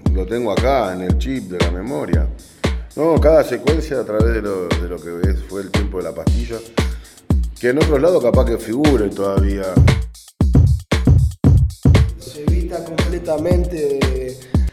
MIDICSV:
0, 0, Header, 1, 2, 480
1, 0, Start_track
1, 0, Tempo, 517241
1, 58, Time_signature, 4, 2, 24, 8
1, 13630, End_track
2, 0, Start_track
2, 0, Title_t, "Drums"
2, 57, Note_on_c, 9, 36, 112
2, 57, Note_on_c, 9, 42, 66
2, 150, Note_off_c, 9, 36, 0
2, 150, Note_off_c, 9, 42, 0
2, 296, Note_on_c, 9, 46, 63
2, 388, Note_off_c, 9, 46, 0
2, 531, Note_on_c, 9, 38, 89
2, 537, Note_on_c, 9, 36, 116
2, 537, Note_on_c, 9, 39, 104
2, 538, Note_on_c, 9, 42, 79
2, 624, Note_off_c, 9, 38, 0
2, 630, Note_off_c, 9, 36, 0
2, 630, Note_off_c, 9, 39, 0
2, 630, Note_off_c, 9, 42, 0
2, 777, Note_on_c, 9, 46, 78
2, 869, Note_off_c, 9, 46, 0
2, 1017, Note_on_c, 9, 42, 69
2, 1018, Note_on_c, 9, 36, 106
2, 1109, Note_off_c, 9, 42, 0
2, 1111, Note_off_c, 9, 36, 0
2, 1258, Note_on_c, 9, 46, 86
2, 1351, Note_off_c, 9, 46, 0
2, 1489, Note_on_c, 9, 38, 84
2, 1494, Note_on_c, 9, 42, 67
2, 1495, Note_on_c, 9, 39, 107
2, 1497, Note_on_c, 9, 36, 109
2, 1582, Note_off_c, 9, 38, 0
2, 1587, Note_off_c, 9, 42, 0
2, 1588, Note_off_c, 9, 39, 0
2, 1589, Note_off_c, 9, 36, 0
2, 1735, Note_on_c, 9, 46, 79
2, 1828, Note_off_c, 9, 46, 0
2, 1978, Note_on_c, 9, 36, 119
2, 1979, Note_on_c, 9, 42, 69
2, 2071, Note_off_c, 9, 36, 0
2, 2072, Note_off_c, 9, 42, 0
2, 2218, Note_on_c, 9, 46, 66
2, 2310, Note_off_c, 9, 46, 0
2, 2452, Note_on_c, 9, 38, 86
2, 2458, Note_on_c, 9, 36, 114
2, 2458, Note_on_c, 9, 39, 111
2, 2459, Note_on_c, 9, 42, 77
2, 2545, Note_off_c, 9, 38, 0
2, 2551, Note_off_c, 9, 36, 0
2, 2551, Note_off_c, 9, 39, 0
2, 2552, Note_off_c, 9, 42, 0
2, 2698, Note_on_c, 9, 46, 81
2, 2791, Note_off_c, 9, 46, 0
2, 2938, Note_on_c, 9, 42, 69
2, 2939, Note_on_c, 9, 36, 112
2, 3031, Note_off_c, 9, 42, 0
2, 3032, Note_off_c, 9, 36, 0
2, 3180, Note_on_c, 9, 46, 86
2, 3273, Note_off_c, 9, 46, 0
2, 3411, Note_on_c, 9, 38, 89
2, 3415, Note_on_c, 9, 42, 72
2, 3417, Note_on_c, 9, 36, 109
2, 3417, Note_on_c, 9, 39, 104
2, 3503, Note_off_c, 9, 38, 0
2, 3508, Note_off_c, 9, 42, 0
2, 3510, Note_off_c, 9, 36, 0
2, 3510, Note_off_c, 9, 39, 0
2, 3655, Note_on_c, 9, 46, 77
2, 3748, Note_off_c, 9, 46, 0
2, 3898, Note_on_c, 9, 36, 118
2, 3898, Note_on_c, 9, 42, 68
2, 3991, Note_off_c, 9, 36, 0
2, 3991, Note_off_c, 9, 42, 0
2, 4138, Note_on_c, 9, 46, 63
2, 4231, Note_off_c, 9, 46, 0
2, 4372, Note_on_c, 9, 38, 84
2, 4378, Note_on_c, 9, 36, 118
2, 4378, Note_on_c, 9, 39, 109
2, 4379, Note_on_c, 9, 42, 76
2, 4465, Note_off_c, 9, 38, 0
2, 4471, Note_off_c, 9, 36, 0
2, 4471, Note_off_c, 9, 39, 0
2, 4472, Note_off_c, 9, 42, 0
2, 4616, Note_on_c, 9, 46, 78
2, 4709, Note_off_c, 9, 46, 0
2, 4857, Note_on_c, 9, 42, 71
2, 4858, Note_on_c, 9, 36, 107
2, 4950, Note_off_c, 9, 42, 0
2, 4951, Note_off_c, 9, 36, 0
2, 5098, Note_on_c, 9, 46, 82
2, 5191, Note_off_c, 9, 46, 0
2, 5330, Note_on_c, 9, 38, 87
2, 5334, Note_on_c, 9, 42, 68
2, 5336, Note_on_c, 9, 39, 109
2, 5337, Note_on_c, 9, 36, 107
2, 5422, Note_off_c, 9, 38, 0
2, 5427, Note_off_c, 9, 42, 0
2, 5429, Note_off_c, 9, 36, 0
2, 5429, Note_off_c, 9, 39, 0
2, 5575, Note_on_c, 9, 46, 79
2, 5668, Note_off_c, 9, 46, 0
2, 5817, Note_on_c, 9, 49, 103
2, 5818, Note_on_c, 9, 36, 119
2, 5818, Note_on_c, 9, 82, 67
2, 5820, Note_on_c, 9, 54, 48
2, 5910, Note_off_c, 9, 36, 0
2, 5910, Note_off_c, 9, 49, 0
2, 5911, Note_off_c, 9, 82, 0
2, 5912, Note_off_c, 9, 54, 0
2, 5938, Note_on_c, 9, 42, 47
2, 5938, Note_on_c, 9, 82, 48
2, 6031, Note_off_c, 9, 42, 0
2, 6031, Note_off_c, 9, 82, 0
2, 6058, Note_on_c, 9, 46, 66
2, 6058, Note_on_c, 9, 82, 46
2, 6059, Note_on_c, 9, 54, 50
2, 6151, Note_off_c, 9, 46, 0
2, 6151, Note_off_c, 9, 82, 0
2, 6152, Note_off_c, 9, 54, 0
2, 6178, Note_on_c, 9, 42, 67
2, 6178, Note_on_c, 9, 82, 67
2, 6270, Note_off_c, 9, 42, 0
2, 6270, Note_off_c, 9, 82, 0
2, 6291, Note_on_c, 9, 38, 84
2, 6297, Note_on_c, 9, 36, 120
2, 6298, Note_on_c, 9, 39, 107
2, 6298, Note_on_c, 9, 82, 81
2, 6300, Note_on_c, 9, 54, 104
2, 6384, Note_off_c, 9, 38, 0
2, 6390, Note_off_c, 9, 36, 0
2, 6391, Note_off_c, 9, 39, 0
2, 6391, Note_off_c, 9, 82, 0
2, 6393, Note_off_c, 9, 54, 0
2, 6416, Note_on_c, 9, 42, 62
2, 6416, Note_on_c, 9, 82, 62
2, 6509, Note_off_c, 9, 42, 0
2, 6509, Note_off_c, 9, 82, 0
2, 6538, Note_on_c, 9, 46, 82
2, 6538, Note_on_c, 9, 82, 58
2, 6540, Note_on_c, 9, 54, 32
2, 6630, Note_off_c, 9, 46, 0
2, 6630, Note_off_c, 9, 82, 0
2, 6633, Note_off_c, 9, 54, 0
2, 6659, Note_on_c, 9, 42, 77
2, 6659, Note_on_c, 9, 82, 75
2, 6751, Note_off_c, 9, 42, 0
2, 6751, Note_off_c, 9, 82, 0
2, 6777, Note_on_c, 9, 82, 70
2, 6778, Note_on_c, 9, 36, 112
2, 6778, Note_on_c, 9, 54, 30
2, 6870, Note_off_c, 9, 82, 0
2, 6871, Note_off_c, 9, 36, 0
2, 6871, Note_off_c, 9, 54, 0
2, 6900, Note_on_c, 9, 42, 55
2, 6900, Note_on_c, 9, 82, 52
2, 6992, Note_off_c, 9, 42, 0
2, 6992, Note_off_c, 9, 82, 0
2, 7019, Note_on_c, 9, 46, 91
2, 7019, Note_on_c, 9, 54, 54
2, 7019, Note_on_c, 9, 82, 61
2, 7112, Note_off_c, 9, 46, 0
2, 7112, Note_off_c, 9, 54, 0
2, 7112, Note_off_c, 9, 82, 0
2, 7138, Note_on_c, 9, 42, 74
2, 7138, Note_on_c, 9, 82, 69
2, 7231, Note_off_c, 9, 42, 0
2, 7231, Note_off_c, 9, 82, 0
2, 7249, Note_on_c, 9, 38, 91
2, 7254, Note_on_c, 9, 82, 77
2, 7255, Note_on_c, 9, 39, 105
2, 7257, Note_on_c, 9, 36, 106
2, 7259, Note_on_c, 9, 54, 83
2, 7342, Note_off_c, 9, 38, 0
2, 7346, Note_off_c, 9, 82, 0
2, 7348, Note_off_c, 9, 39, 0
2, 7349, Note_off_c, 9, 36, 0
2, 7352, Note_off_c, 9, 54, 0
2, 7377, Note_on_c, 9, 42, 54
2, 7377, Note_on_c, 9, 82, 54
2, 7470, Note_off_c, 9, 42, 0
2, 7470, Note_off_c, 9, 82, 0
2, 7494, Note_on_c, 9, 46, 83
2, 7494, Note_on_c, 9, 82, 60
2, 7499, Note_on_c, 9, 54, 53
2, 7587, Note_off_c, 9, 46, 0
2, 7587, Note_off_c, 9, 82, 0
2, 7592, Note_off_c, 9, 54, 0
2, 7619, Note_on_c, 9, 42, 84
2, 7619, Note_on_c, 9, 82, 81
2, 7712, Note_off_c, 9, 42, 0
2, 7712, Note_off_c, 9, 82, 0
2, 7738, Note_on_c, 9, 36, 117
2, 7738, Note_on_c, 9, 82, 71
2, 7740, Note_on_c, 9, 54, 50
2, 7831, Note_off_c, 9, 36, 0
2, 7831, Note_off_c, 9, 82, 0
2, 7833, Note_off_c, 9, 54, 0
2, 7856, Note_on_c, 9, 42, 47
2, 7856, Note_on_c, 9, 82, 50
2, 7949, Note_off_c, 9, 42, 0
2, 7949, Note_off_c, 9, 82, 0
2, 7977, Note_on_c, 9, 46, 66
2, 7977, Note_on_c, 9, 82, 46
2, 7978, Note_on_c, 9, 54, 50
2, 8070, Note_off_c, 9, 46, 0
2, 8070, Note_off_c, 9, 82, 0
2, 8071, Note_off_c, 9, 54, 0
2, 8097, Note_on_c, 9, 42, 65
2, 8097, Note_on_c, 9, 82, 65
2, 8190, Note_off_c, 9, 42, 0
2, 8190, Note_off_c, 9, 82, 0
2, 8212, Note_on_c, 9, 38, 87
2, 8217, Note_on_c, 9, 36, 115
2, 8217, Note_on_c, 9, 54, 101
2, 8218, Note_on_c, 9, 39, 112
2, 8219, Note_on_c, 9, 82, 83
2, 8305, Note_off_c, 9, 38, 0
2, 8310, Note_off_c, 9, 36, 0
2, 8310, Note_off_c, 9, 54, 0
2, 8311, Note_off_c, 9, 39, 0
2, 8312, Note_off_c, 9, 82, 0
2, 8336, Note_on_c, 9, 42, 62
2, 8336, Note_on_c, 9, 82, 61
2, 8429, Note_off_c, 9, 42, 0
2, 8429, Note_off_c, 9, 82, 0
2, 8457, Note_on_c, 9, 46, 81
2, 8457, Note_on_c, 9, 82, 57
2, 8461, Note_on_c, 9, 54, 34
2, 8550, Note_off_c, 9, 46, 0
2, 8550, Note_off_c, 9, 82, 0
2, 8554, Note_off_c, 9, 54, 0
2, 8577, Note_on_c, 9, 42, 77
2, 8577, Note_on_c, 9, 82, 74
2, 8670, Note_off_c, 9, 42, 0
2, 8670, Note_off_c, 9, 82, 0
2, 8696, Note_on_c, 9, 82, 73
2, 8698, Note_on_c, 9, 36, 116
2, 8700, Note_on_c, 9, 54, 31
2, 8789, Note_off_c, 9, 82, 0
2, 8791, Note_off_c, 9, 36, 0
2, 8793, Note_off_c, 9, 54, 0
2, 8819, Note_on_c, 9, 42, 52
2, 8819, Note_on_c, 9, 82, 52
2, 8912, Note_off_c, 9, 42, 0
2, 8912, Note_off_c, 9, 82, 0
2, 8939, Note_on_c, 9, 46, 86
2, 8939, Note_on_c, 9, 54, 57
2, 8939, Note_on_c, 9, 82, 65
2, 9031, Note_off_c, 9, 54, 0
2, 9032, Note_off_c, 9, 46, 0
2, 9032, Note_off_c, 9, 82, 0
2, 9058, Note_on_c, 9, 42, 73
2, 9058, Note_on_c, 9, 82, 74
2, 9151, Note_off_c, 9, 42, 0
2, 9151, Note_off_c, 9, 82, 0
2, 9169, Note_on_c, 9, 38, 88
2, 9174, Note_on_c, 9, 82, 76
2, 9176, Note_on_c, 9, 36, 117
2, 9176, Note_on_c, 9, 39, 112
2, 9176, Note_on_c, 9, 54, 86
2, 9262, Note_off_c, 9, 38, 0
2, 9267, Note_off_c, 9, 82, 0
2, 9268, Note_off_c, 9, 39, 0
2, 9269, Note_off_c, 9, 36, 0
2, 9269, Note_off_c, 9, 54, 0
2, 9297, Note_on_c, 9, 42, 52
2, 9297, Note_on_c, 9, 82, 52
2, 9390, Note_off_c, 9, 42, 0
2, 9390, Note_off_c, 9, 82, 0
2, 9415, Note_on_c, 9, 46, 84
2, 9415, Note_on_c, 9, 82, 59
2, 9417, Note_on_c, 9, 54, 55
2, 9508, Note_off_c, 9, 46, 0
2, 9508, Note_off_c, 9, 82, 0
2, 9510, Note_off_c, 9, 54, 0
2, 9539, Note_on_c, 9, 42, 80
2, 9539, Note_on_c, 9, 82, 84
2, 9632, Note_off_c, 9, 42, 0
2, 9632, Note_off_c, 9, 82, 0
2, 9658, Note_on_c, 9, 36, 120
2, 9658, Note_on_c, 9, 54, 49
2, 9658, Note_on_c, 9, 82, 69
2, 9751, Note_off_c, 9, 36, 0
2, 9751, Note_off_c, 9, 54, 0
2, 9751, Note_off_c, 9, 82, 0
2, 9777, Note_on_c, 9, 42, 51
2, 9777, Note_on_c, 9, 82, 47
2, 9870, Note_off_c, 9, 42, 0
2, 9870, Note_off_c, 9, 82, 0
2, 9898, Note_on_c, 9, 54, 50
2, 9900, Note_on_c, 9, 46, 65
2, 9900, Note_on_c, 9, 82, 46
2, 9991, Note_off_c, 9, 54, 0
2, 9992, Note_off_c, 9, 46, 0
2, 9992, Note_off_c, 9, 82, 0
2, 10018, Note_on_c, 9, 42, 66
2, 10018, Note_on_c, 9, 82, 67
2, 10111, Note_off_c, 9, 42, 0
2, 10111, Note_off_c, 9, 82, 0
2, 10133, Note_on_c, 9, 38, 88
2, 10138, Note_on_c, 9, 36, 121
2, 10138, Note_on_c, 9, 54, 102
2, 10139, Note_on_c, 9, 39, 112
2, 10140, Note_on_c, 9, 82, 79
2, 10226, Note_off_c, 9, 38, 0
2, 10231, Note_off_c, 9, 36, 0
2, 10231, Note_off_c, 9, 54, 0
2, 10232, Note_off_c, 9, 39, 0
2, 10233, Note_off_c, 9, 82, 0
2, 10257, Note_on_c, 9, 42, 62
2, 10257, Note_on_c, 9, 82, 63
2, 10350, Note_off_c, 9, 42, 0
2, 10350, Note_off_c, 9, 82, 0
2, 10378, Note_on_c, 9, 46, 82
2, 10378, Note_on_c, 9, 82, 59
2, 10471, Note_off_c, 9, 46, 0
2, 10471, Note_off_c, 9, 82, 0
2, 10498, Note_on_c, 9, 42, 78
2, 10498, Note_on_c, 9, 82, 76
2, 10591, Note_off_c, 9, 42, 0
2, 10591, Note_off_c, 9, 82, 0
2, 10618, Note_on_c, 9, 36, 109
2, 10618, Note_on_c, 9, 54, 29
2, 10618, Note_on_c, 9, 82, 73
2, 10710, Note_off_c, 9, 82, 0
2, 10711, Note_off_c, 9, 36, 0
2, 10711, Note_off_c, 9, 54, 0
2, 10740, Note_on_c, 9, 42, 51
2, 10740, Note_on_c, 9, 82, 52
2, 10832, Note_off_c, 9, 42, 0
2, 10832, Note_off_c, 9, 82, 0
2, 10857, Note_on_c, 9, 54, 54
2, 10859, Note_on_c, 9, 46, 86
2, 10859, Note_on_c, 9, 82, 65
2, 10950, Note_off_c, 9, 54, 0
2, 10952, Note_off_c, 9, 46, 0
2, 10952, Note_off_c, 9, 82, 0
2, 10978, Note_on_c, 9, 42, 69
2, 10978, Note_on_c, 9, 82, 71
2, 11071, Note_off_c, 9, 42, 0
2, 11071, Note_off_c, 9, 82, 0
2, 11090, Note_on_c, 9, 38, 91
2, 11095, Note_on_c, 9, 82, 75
2, 11096, Note_on_c, 9, 36, 118
2, 11096, Note_on_c, 9, 39, 114
2, 11097, Note_on_c, 9, 54, 90
2, 11183, Note_off_c, 9, 38, 0
2, 11188, Note_off_c, 9, 82, 0
2, 11189, Note_off_c, 9, 36, 0
2, 11189, Note_off_c, 9, 39, 0
2, 11190, Note_off_c, 9, 54, 0
2, 11218, Note_on_c, 9, 42, 55
2, 11218, Note_on_c, 9, 82, 51
2, 11311, Note_off_c, 9, 42, 0
2, 11311, Note_off_c, 9, 82, 0
2, 11336, Note_on_c, 9, 46, 84
2, 11336, Note_on_c, 9, 82, 59
2, 11338, Note_on_c, 9, 54, 57
2, 11429, Note_off_c, 9, 46, 0
2, 11429, Note_off_c, 9, 82, 0
2, 11430, Note_off_c, 9, 54, 0
2, 11459, Note_on_c, 9, 42, 79
2, 11459, Note_on_c, 9, 82, 80
2, 11552, Note_off_c, 9, 42, 0
2, 11552, Note_off_c, 9, 82, 0
2, 11577, Note_on_c, 9, 54, 49
2, 11578, Note_on_c, 9, 36, 117
2, 11578, Note_on_c, 9, 82, 66
2, 11670, Note_off_c, 9, 54, 0
2, 11671, Note_off_c, 9, 36, 0
2, 11671, Note_off_c, 9, 82, 0
2, 11697, Note_on_c, 9, 42, 47
2, 11697, Note_on_c, 9, 82, 52
2, 11790, Note_off_c, 9, 42, 0
2, 11790, Note_off_c, 9, 82, 0
2, 11817, Note_on_c, 9, 46, 65
2, 11817, Note_on_c, 9, 82, 49
2, 11819, Note_on_c, 9, 54, 49
2, 11910, Note_off_c, 9, 46, 0
2, 11910, Note_off_c, 9, 82, 0
2, 11912, Note_off_c, 9, 54, 0
2, 11937, Note_on_c, 9, 42, 66
2, 11937, Note_on_c, 9, 82, 66
2, 12030, Note_off_c, 9, 42, 0
2, 12030, Note_off_c, 9, 82, 0
2, 12051, Note_on_c, 9, 38, 85
2, 12057, Note_on_c, 9, 36, 126
2, 12057, Note_on_c, 9, 39, 112
2, 12058, Note_on_c, 9, 54, 102
2, 12058, Note_on_c, 9, 82, 79
2, 12144, Note_off_c, 9, 38, 0
2, 12150, Note_off_c, 9, 36, 0
2, 12150, Note_off_c, 9, 39, 0
2, 12151, Note_off_c, 9, 54, 0
2, 12151, Note_off_c, 9, 82, 0
2, 12175, Note_on_c, 9, 42, 64
2, 12175, Note_on_c, 9, 82, 62
2, 12268, Note_off_c, 9, 42, 0
2, 12268, Note_off_c, 9, 82, 0
2, 12297, Note_on_c, 9, 46, 80
2, 12297, Note_on_c, 9, 82, 58
2, 12300, Note_on_c, 9, 54, 32
2, 12390, Note_off_c, 9, 46, 0
2, 12390, Note_off_c, 9, 82, 0
2, 12393, Note_off_c, 9, 54, 0
2, 12417, Note_on_c, 9, 42, 76
2, 12417, Note_on_c, 9, 82, 74
2, 12510, Note_off_c, 9, 42, 0
2, 12510, Note_off_c, 9, 82, 0
2, 12537, Note_on_c, 9, 82, 73
2, 12538, Note_on_c, 9, 36, 110
2, 12630, Note_off_c, 9, 82, 0
2, 12631, Note_off_c, 9, 36, 0
2, 12660, Note_on_c, 9, 42, 53
2, 12660, Note_on_c, 9, 82, 53
2, 12753, Note_off_c, 9, 42, 0
2, 12753, Note_off_c, 9, 82, 0
2, 12777, Note_on_c, 9, 54, 54
2, 12780, Note_on_c, 9, 46, 88
2, 12780, Note_on_c, 9, 82, 61
2, 12870, Note_off_c, 9, 54, 0
2, 12872, Note_off_c, 9, 46, 0
2, 12872, Note_off_c, 9, 82, 0
2, 12899, Note_on_c, 9, 42, 73
2, 12899, Note_on_c, 9, 82, 71
2, 12992, Note_off_c, 9, 42, 0
2, 12992, Note_off_c, 9, 82, 0
2, 13009, Note_on_c, 9, 38, 86
2, 13014, Note_on_c, 9, 82, 76
2, 13016, Note_on_c, 9, 36, 109
2, 13016, Note_on_c, 9, 39, 112
2, 13017, Note_on_c, 9, 54, 92
2, 13102, Note_off_c, 9, 38, 0
2, 13107, Note_off_c, 9, 82, 0
2, 13108, Note_off_c, 9, 39, 0
2, 13109, Note_off_c, 9, 36, 0
2, 13110, Note_off_c, 9, 54, 0
2, 13137, Note_on_c, 9, 42, 53
2, 13137, Note_on_c, 9, 82, 54
2, 13230, Note_off_c, 9, 42, 0
2, 13230, Note_off_c, 9, 82, 0
2, 13255, Note_on_c, 9, 46, 85
2, 13255, Note_on_c, 9, 82, 62
2, 13257, Note_on_c, 9, 54, 55
2, 13348, Note_off_c, 9, 46, 0
2, 13348, Note_off_c, 9, 82, 0
2, 13350, Note_off_c, 9, 54, 0
2, 13379, Note_on_c, 9, 42, 82
2, 13379, Note_on_c, 9, 82, 83
2, 13472, Note_off_c, 9, 42, 0
2, 13472, Note_off_c, 9, 82, 0
2, 13498, Note_on_c, 9, 36, 118
2, 13498, Note_on_c, 9, 82, 68
2, 13499, Note_on_c, 9, 54, 49
2, 13590, Note_off_c, 9, 36, 0
2, 13591, Note_off_c, 9, 82, 0
2, 13592, Note_off_c, 9, 54, 0
2, 13630, End_track
0, 0, End_of_file